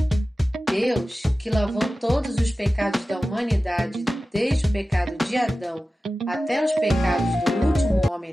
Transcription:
0.11 clean electric guitar G#3, kick, closed hi-hat
0.39 muted clean electric guitar stroke, kick, closed hi-hat, muted conga
0.54 clean electric guitar D#4
0.68 muted clean electric guitar stroke, snare, clap, closed hi-hat, high conga
0.83 clean electric guitar C4
0.96 clean electric guitar A#3, closed hi-hat, muted conga, low conga
1.11 closed hi-hat
1.24 muted clean electric guitar stroke, kick, closed hi-hat, low conga
1.52 clean electric guitar G#3, kick, closed hi-hat, muted conga
1.68 clean electric guitar A#3
1.81 clean electric guitar C4, snare, clap, closed hi-hat, high conga
1.96 muted clean electric guitar stroke
2.09 kick, closed hi-hat, high conga
2.24 clean electric guitar C#4, closed hi-hat
2.38 clean electric guitar A#3, kick, closed hi-hat
2.66 muted clean electric guitar stroke, kick, closed hi-hat, muted conga
2.81 clean electric guitar D#4
2.94 muted clean electric guitar stroke, snare, clap, closed hi-hat, high conga
3.10 clean electric guitar C#4
3.23 clean electric guitar A#3, closed hi-hat, muted conga, low conga
3.37 closed hi-hat
3.50 muted clean electric guitar stroke, kick, closed hi-hat
3.78 clean electric guitar G#3, closed hi-hat, muted conga, low conga
3.94 clean electric guitar A#3
4.07 clean electric guitar C#4, snare, clap, closed hi-hat, high conga
4.23 muted clean electric guitar stroke
4.35 closed hi-hat, high conga
4.51 clean electric guitar D#4, kick, closed hi-hat
4.64 clean electric guitar G#3, kick, closed hi-hat
4.92 muted clean electric guitar stroke, kick, closed hi-hat, muted conga
5.07 clean electric guitar D#4
5.20 muted clean electric guitar stroke, snare, clap, closed hi-hat, high conga
5.36 clean electric guitar C4
5.49 clean electric guitar A#3, closed hi-hat, muted conga, low conga
5.64 closed hi-hat
5.77 muted clean electric guitar stroke
6.05 clean electric guitar G#3
6.21 clean electric guitar A#3
6.34 clean electric guitar C#4, soft synth lead D#5
6.49 muted clean electric guitar stroke
6.77 clean electric guitar D#4
6.90 analog synth bass A#1, clean electric guitar G#3, analog polysynth A#3 C#4 F4 G#4 C#5, soft synth lead G5, kick, closed hi-hat, crash
7.18 analog synth bass A#1, clean electric guitar A#3, closed hi-hat
7.33 soft synth lead F5, muted clean electric guitar stroke
7.47 analog polysynth A#3 C#4 F4 G#4 C5, muted clean electric guitar stroke, snare, clap, closed hi-hat, high conga
7.62 analog synth bass C#2, clean electric guitar C#4
7.72 clean electric guitar C#4, soft synth lead D#5 F5, kick, closed hi-hat, muted conga
7.90 analog synth bass A#1, soft synth lead C#5
8.03 analog synth bass A#2, analog polysynth A#3 C#4 F4 G#4 C#5, muted clean electric guitar stroke, kick, closed hi-hat

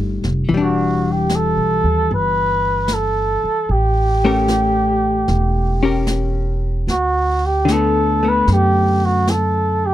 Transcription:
Already playing: upright bass G1, hollow-body jazz guitar G3 A3 D#4
0.23 upright bass F1, snare
0.49 upright bass E1, hollow-body jazz guitar E3, brush sweep
0.54 hollow-body jazz guitar G3 D4
0.60 muted trumpet F#4
1.11 muted trumpet G4
1.29 snare, hi-hat pedal
1.35 muted trumpet A4
1.57 upright bass B1
1.84 upright bass D#2
2.08 upright bass G1, brush sweep
2.14 muted trumpet B4
2.88 snare, hi-hat pedal
2.94 muted trumpet A4
3.44 muted upright bass stroke
3.68 upright bass A1, muted trumpet G4, brush sweep
4.25 hollow-body jazz guitar A3 C#4 G4 A#4
4.48 snare, hi-hat pedal
5.28 upright bass E1, brush sweep, snare
5.83 hollow-body jazz guitar C#4 G4 A#4
6.07 snare, hi-hat pedal
6.87 upright bass D2, muted trumpet F#4, brush sweep, snare
7.46 muted trumpet G4
7.65 hollow-body jazz guitar D3 A3, snare, hi-hat pedal
7.72 hollow-body jazz guitar B3, muted trumpet A4
8.23 hollow-body jazz guitar A3 B3
8.28 muted trumpet B4
8.47 upright bass F#2, brush sweep, snare
8.53 muted trumpet G4
9.05 muted trumpet F#4
9.27 muted trumpet A4, snare, hi-hat pedal
9.86 muted trumpet G4

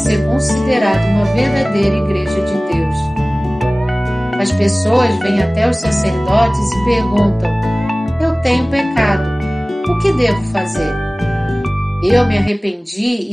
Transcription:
0.05 fingered electric bass D2, steel-string acoustic guitar D3, upright piano F#4 A4 D5, pedal steel guitar D5
0.49 steel-string acoustic guitar D3 A3 D4 F#4, pedal steel guitar A4 C#5
0.71 pedal steel guitar D5
0.76 steel-string acoustic guitar D4 F#4, fiddle E5
0.94 fingered electric bass A1, steel-string acoustic guitar A2
1.24 fiddle D5
1.38 steel-string acoustic guitar D3 A3 D4 F#4, fiddle D5, pedal steel guitar F#5
1.65 pedal steel guitar E5
1.82 fingered electric bass D2, steel-string acoustic guitar D3, upright piano F#4 A4 D5, pedal steel guitar D5
2.26 steel-string acoustic guitar D3 A3 D4 F#4, pedal steel guitar A4 D5
2.54 steel-string acoustic guitar D4 F#4
2.72 fingered electric bass D2, steel-string acoustic guitar A2, pedal steel guitar A5
3.16 fingered electric bass C#2, steel-string acoustic guitar D3 A3 D4 F#4, pedal steel guitar A5
3.44 steel-string acoustic guitar D4 F#4
3.61 fingered electric bass B1, steel-string acoustic guitar B2, upright piano F#4 B4 D#5, pedal steel guitar A4 D5 A5
3.83 pedal steel guitar B4 D#5
3.89 pedal steel guitar F#5
4.05 steel-string acoustic guitar D#3 A3 B3 F#4
4.33 steel-string acoustic guitar B3 F#4, pedal steel guitar F#5
4.49 steel-string acoustic guitar F#2, fingered electric bass F#2, pedal steel guitar D#5
4.93 steel-string acoustic guitar D#3 A3 B3, pedal steel guitar A5
4.97 steel-string acoustic guitar F#4
5.21 upright piano F#4 B4 D#5, pedal steel guitar F#5
5.38 steel-string acoustic guitar E2, fingered electric bass E2, upright piano G#4 B4 E5, pedal steel guitar E5
5.83 fingered electric bass D2, steel-string acoustic guitar E3 G#3 B3 F#4, pedal steel guitar B4 D#5 E5
6.05 pedal steel guitar E5
6.11 steel-string acoustic guitar B3 F#4
6.28 fingered electric bass C#2, steel-string acoustic guitar B2, pedal steel guitar B5
6.72 fingered electric bass B1, steel-string acoustic guitar E3 G#3 B3 F#4, pedal steel guitar B5
7.01 steel-string acoustic guitar B3 F#4
7.17 fingered electric bass A1, steel-string acoustic guitar A2, upright piano A4 C#5 E5, pedal steel guitar B5
7.45 pedal steel guitar A5
7.62 steel-string acoustic guitar E3 A3 C#4 E4, pedal steel guitar B4 E5
7.88 pedal steel guitar C#5 A5
8.06 fingered electric bass E1, steel-string acoustic guitar E2, pedal steel guitar E5
8.51 steel-string acoustic guitar E3 A3 C#4 E4, pedal steel guitar B5
8.79 steel-string acoustic guitar C#4 E4, pedal steel guitar A5
8.96 fingered electric bass D2, steel-string acoustic guitar D3, upright piano F#4 A4 D5, pedal steel guitar C#5 F#5
9.00 pedal steel guitar F#5
9.18 pedal steel guitar D5
9.40 steel-string acoustic guitar D3 A3 D4 F#4, pedal steel guitar F#5
9.69 steel-string acoustic guitar D4 F#4
9.84 fingered electric bass A1, steel-string acoustic guitar B2, pedal steel guitar D6
10.29 steel-string acoustic guitar A2, pedal steel guitar B5
10.57 pedal steel guitar A5
10.75 fingered electric bass G1, steel-string acoustic guitar G2, upright piano G4 B4 D5, pedal steel guitar D5 F#5 G5
10.96 pedal steel guitar G5
11.19 fingered electric bass A1, steel-string acoustic guitar D3 G3 B3 G4, pedal steel guitar G5
11.49 steel-string acoustic guitar B3 G4
11.65 fingered electric bass G1, steel-string acoustic guitar G2, pedal steel guitar D6
12.09 fingered electric bass F#1, steel-string acoustic guitar F#2, pedal steel guitar G5
12.37 pedal steel guitar F#5

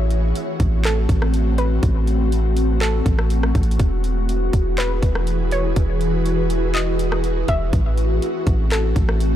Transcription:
Already playing: 808-style bass A1, ambient pad A3 C4 F#4
0.11 closed hi-hat
0.35 closed hi-hat
0.60 808-style bass A1, kick, closed hi-hat
0.84 synth pluck A4, clap, closed hi-hat
1.09 808-style bass A1, kick, closed hi-hat
1.22 cross-stick
1.34 closed hi-hat
1.58 synth pluck B4, closed hi-hat
1.83 808-style bass A1, kick, closed hi-hat
2.07 closed hi-hat
2.32 closed hi-hat
2.57 closed hi-hat
2.81 synth pluck A4, clap, closed hi-hat
3.06 808-style bass A1, kick, closed hi-hat
3.19 cross-stick
3.30 closed hi-hat
3.43 cross-stick
3.55 808-style bass A1, kick, closed hi-hat
3.63 closed hi-hat
3.71 closed hi-hat
3.79 808-style bass E1, ambient pad E3 E4 G#4 B4, kick, closed hi-hat
4.04 closed hi-hat
4.29 closed hi-hat
4.53 808-style bass E1, kick, closed hi-hat
4.78 synth pluck B4, clap, closed hi-hat
5.02 808-style bass E1, kick, closed hi-hat
5.15 cross-stick
5.27 closed hi-hat
5.51 synth pluck C#5, closed hi-hat
5.76 808-style bass E1, kick, closed hi-hat
6.01 closed hi-hat
6.26 closed hi-hat
6.50 closed hi-hat
6.74 synth pluck D#5, clap, closed hi-hat
6.99 closed hi-hat
7.12 cross-stick
7.24 closed hi-hat
7.48 808-style bass E1, synth pluck E5, kick, closed hi-hat
7.73 808-style bass A1, ambient pad A3 C4, kick, closed hi-hat
7.98 closed hi-hat
8.22 closed hi-hat
8.47 808-style bass A1, kick, closed hi-hat
8.71 synth pluck A4, clap, closed hi-hat
8.96 808-style bass A1, kick, closed hi-hat
9.09 cross-stick
9.20 closed hi-hat

